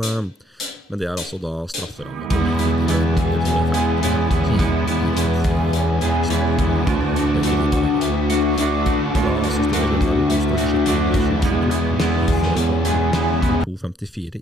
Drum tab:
HH |x---x---x---x---|x-x-x-x-x-x-x-x-|x-x-x-x-x-x-x-x-|x-x-x-x-x-x-x-x-|
SD |----------------|----------------|----------------|----------------|
BD |----------------|o-----o-------o-|o-----o-------o-|o-----o-------o-|

HH |x-x-x-x-x-x-x-x-|x-x-x-x-x-x-x-x-|
SD |----------------|----o--o----o---|
BD |o-----o-------o-|o-----o-------o-|